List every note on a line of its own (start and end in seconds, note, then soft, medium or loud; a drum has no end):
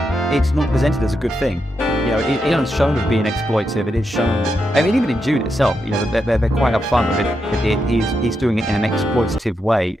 0.08 0.37 F2 medium
0.08 0.38 A3 medium
0.08 0.38 C4 medium
0.08 0.39 D#4 medium
0.08 0.38 F4 medium
0.08 0.39 A4 medium
0.08 0.40 C5 medium
0.08 0.39 F5 loud
0.38 0.67 D2 loud
0.57 0.64 A#3 medium
0.57 0.62 D4 medium
0.57 0.63 D#4 medium
0.57 0.63 G4 medium
0.57 0.63 D5 medium
0.67 0.97 C2 loud
0.67 1.13 G3 medium
0.67 0.81 A#3 medium
0.67 1.13 A#3 medium
0.67 0.80 D4 medium
0.67 1.14 D4 medium
0.67 0.81 E4 medium
0.67 1.13 E4 medium
0.67 1.14 G4 medium
0.67 1.14 A#4 medium
0.67 0.80 C5 medium
0.67 1.14 E5 medium
0.97 1.26 A#1 loud
1.27 1.56 F1 medium
1.27 1.40 G4 medium
1.27 1.40 A4 medium
1.27 1.40 D#5 medium
1.27 1.40 F5 medium
1.57 1.86 G1 medium
1.78 2.15 G3 medium
1.78 2.16 A3 medium
1.78 2.15 C4 medium
1.78 2.16 D4 loud
1.87 2.15 A1 medium
1.87 2.04 D#3 medium
1.87 2.04 G3 soft
1.87 2.04 A3 soft
1.87 2.04 C4 soft
1.87 2.04 F4 medium
2.16 2.45 D2 medium
2.16 2.61 G4 medium
2.16 2.61 A4 medium
2.16 2.61 D#5 medium
2.16 2.61 F5 loud
2.20 2.36 D#3 medium
2.20 2.36 G3 medium
2.20 2.36 A3 medium
2.20 2.36 C4 medium
2.40 2.65 D#3 medium
2.40 2.66 G3 medium
2.40 2.66 A3 medium
2.40 2.66 C4 medium
2.46 2.75 C2 medium
2.71 3.23 C3 medium
2.71 3.23 D#3 medium
2.71 3.23 G3 medium
2.71 3.23 A3 medium
2.76 3.05 D#2 medium
2.95 3.02 G4 medium
2.95 3.02 A4 medium
2.95 3.02 D#5 medium
2.95 3.02 F5 medium
3.04 3.34 G2 medium
3.04 3.21 D#3 medium
3.04 3.22 G3 medium
3.04 3.22 A3 medium
3.04 3.22 C4 soft
3.04 3.22 F4 medium
3.24 3.63 G4 medium
3.24 3.63 A4 medium
3.24 3.63 D#5 medium
3.24 3.63 G5 loud
3.35 3.64 A2 medium
3.65 3.94 A#2 medium
3.65 3.82 D3 soft
3.65 3.82 G#3 soft
3.65 3.82 A#3 soft
3.65 3.82 C4 soft
3.65 3.83 F4 medium
3.96 4.13 G#2 medium
4.13 4.24 D3 medium
4.13 4.53 F3 medium
4.13 4.24 G#3 medium
4.13 4.53 G#3 medium
4.13 4.24 A#3 medium
4.13 4.24 C4 medium
4.13 4.53 C4 medium
4.13 4.53 D4 loud
4.13 4.24 F4 medium
4.13 muted upright bass stroke soft
4.25 4.54 F2 medium
4.44 4.51 A#4 loud
4.44 4.51 C5 medium
4.44 4.51 D5 medium
4.44 4.51 G#5 loud
4.55 4.84 G2 medium
4.55 4.74 D3 medium
4.55 4.74 F3 medium
4.55 4.75 G#3 medium
4.55 4.74 C4 medium
4.73 4.84 D#3 medium
4.73 4.86 F3 medium
4.73 4.84 G3 medium
4.73 4.84 A3 medium
4.73 4.84 C4 medium
4.73 4.84 D#4 medium
4.73 4.81 A4 medium
4.73 4.81 D#5 medium
4.73 4.81 F5 medium
4.73 4.81 G5 loud
4.77 4.86 D3 medium
4.77 4.86 G#3 medium
4.77 4.86 A#3 medium
4.85 5.02 F2 medium
4.85 5.42 C3 medium
4.85 5.42 D#3 medium
4.85 5.41 G3 medium
4.85 5.42 A3 medium
5.03 muted upright bass stroke soft
5.14 5.43 D2 medium
5.32 5.42 D#3 medium
5.32 5.43 G3 medium
5.32 5.43 A3 medium
5.32 5.43 C4 medium
5.32 5.43 F4 medium
5.45 5.73 C2 medium
5.63 5.70 A4 medium
5.63 5.70 D#5 medium
5.63 5.70 F5 medium
5.63 5.70 G5 medium
5.74 6.03 A1 medium
5.90 6.02 D3 soft
5.90 6.02 G#3 soft
5.90 6.01 A#3 soft
5.90 6.02 C4 soft
5.90 6.02 F4 medium
5.90 6.00 A#4 medium
5.90 6.00 C5 medium
5.90 6.00 D5 medium
5.90 6.00 G#5 loud
6.03 6.32 A#1 medium
6.34 6.62 C2 medium
6.50 6.61 D3 medium
6.50 6.61 G#3 medium
6.50 6.61 A#3 medium
6.50 6.62 C4 medium
6.50 6.62 F4 medium
6.56 6.82 D3 medium
6.56 6.82 F3 medium
6.56 6.82 G#3 medium
6.56 6.82 A#3 medium
6.63 6.92 D2 medium
6.81 6.89 A#4 medium
6.81 6.89 C5 medium
6.81 6.89 D5 medium
6.81 6.89 G#5 medium
6.92 7.21 D#2 medium
6.92 7.22 D3 medium
6.92 7.22 F3 medium
6.92 7.22 G#3 medium
6.92 7.22 C4 medium
7.10 7.21 D3 medium
7.10 7.21 G#3 medium
7.10 7.21 A#3 medium
7.10 7.21 C4 medium
7.10 7.21 F4 medium
7.10 7.19 A#4 medium
7.10 7.18 C5 medium
7.10 7.18 D5 medium
7.10 7.18 F5 medium
7.22 7.51 D2 medium
7.22 7.32 D3 medium
7.22 7.32 F3 medium
7.22 7.32 G#3 medium
7.22 7.32 A#3 medium
7.42 7.80 C3 medium
7.42 7.80 D3 medium
7.42 7.80 F3 medium
7.42 7.80 G#3 medium
7.51 7.81 C2 loud
7.51 7.64 A#4 medium
7.51 7.64 C5 medium
7.51 7.64 D5 medium
7.51 7.64 G#5 medium
7.71 8.09 D3 medium
7.71 8.09 G#3 medium
7.71 8.09 A#3 medium
7.71 8.10 C4 medium
7.71 8.10 F4 medium
7.82 8.11 A#1 medium
8.00 8.08 A#4 medium
8.00 8.08 C5 medium
8.00 8.08 D5 medium
8.00 8.08 G5 medium
8.11 8.40 D2 medium
8.11 8.28 D3 medium
8.11 8.28 G#3 medium
8.11 8.28 A#3 medium
8.11 8.28 C4 medium
8.11 8.29 F4 medium
8.41 8.70 F2 medium
8.59 8.98 A4 medium
8.59 8.98 D#5 medium
8.59 8.98 F5 medium
8.59 8.98 G5 loud
8.72 9.00 G2 loud
8.88 9.27 D#3 medium
8.88 9.28 G3 medium
8.88 9.28 A3 medium
8.88 9.28 C4 medium
8.88 9.28 D4 medium
8.88 9.28 F4 medium
9.01 9.29 D#2 medium
9.30 9.38 C2 medium
9.30 9.38 D#3 medium
9.30 9.38 G3 medium
9.30 9.38 A3 medium
9.30 9.38 C4 medium
9.30 9.38 G4 medium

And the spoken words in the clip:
it's not presented as a good thing. You know, it, it is shown as being exploitive. It is shown. I mean, even in Dune itself, you know, they're, they're, they're quite upfront with it. That they- he's he's doing it in an exploitative way.